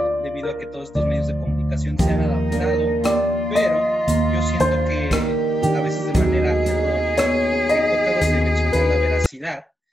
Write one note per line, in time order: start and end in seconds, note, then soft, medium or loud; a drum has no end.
0.00 0.91 D2 medium
0.00 1.93 D3 medium
0.00 0.29 F3 soft
0.00 1.93 A#3 soft
0.00 1.93 D4 soft
0.00 1.94 F4 soft
0.00 1.97 F4 medium
0.00 0.45 D5 medium
0.43 0.91 A#4 medium
0.95 1.44 D2 medium
0.95 1.93 F3 soft
0.95 1.69 D5 medium
1.47 1.96 D2 medium
1.98 6.12 D#2 medium
1.98 4.03 D#2 medium
1.98 6.15 F3 medium
1.98 2.51 A#3 medium
1.98 2.99 D#4 medium
1.98 3.03 G4 medium
1.98 kick medium
1.98 closed hi-hat medium
2.52 6.09 A#3 medium
2.52 3.55 D4 medium
2.52 closed hi-hat soft
3.04 4.07 A#3 medium
3.04 5.14 F4 medium
3.04 5.61 G4 medium
3.04 3.52 D5 medium
3.04 cross-stick medium
3.04 closed hi-hat medium
3.55 4.55 D#5 loud
3.55 closed hi-hat soft
4.08 4.56 D#2 medium
4.08 5.11 A#3 medium
4.08 closed hi-hat medium
4.60 5.08 D#2 medium
4.60 5.62 D4 soft
4.60 5.13 C5 medium
4.60 closed hi-hat soft
5.11 9.23 D#3 medium
5.11 6.25 A#3 medium
5.11 6.17 G4 medium
5.11 5.86 A#4 medium
5.11 kick medium
5.11 cross-stick medium
5.11 closed hi-hat medium
5.62 6.12 D#3 medium
5.62 6.25 D4 medium
5.62 6.08 G4 medium
5.62 closed hi-hat soft
6.14 9.26 D#2 medium
6.14 8.17 D#2 medium
6.14 9.26 F#3 medium
6.14 6.65 G#3 medium
6.14 7.17 B3 medium
6.14 9.26 D#4 medium
6.14 9.26 G#4 loud
6.14 kick medium
6.14 closed hi-hat medium
6.65 9.26 G#3 soft
6.65 7.69 D#4 soft
6.65 closed hi-hat soft
7.17 9.26 B3 medium
7.17 8.20 B3 medium
7.17 7.71 C#5 medium
7.17 cross-stick medium
7.17 closed hi-hat medium
7.69 8.72 D#4 medium
7.69 8.69 D#5 medium
7.69 closed hi-hat soft
8.21 8.70 D#2 medium
8.21 9.23 B3 medium
8.21 closed hi-hat medium
8.73 9.22 D#2 medium
8.73 9.26 D#4 soft
8.73 9.26 B4 medium
8.73 closed hi-hat soft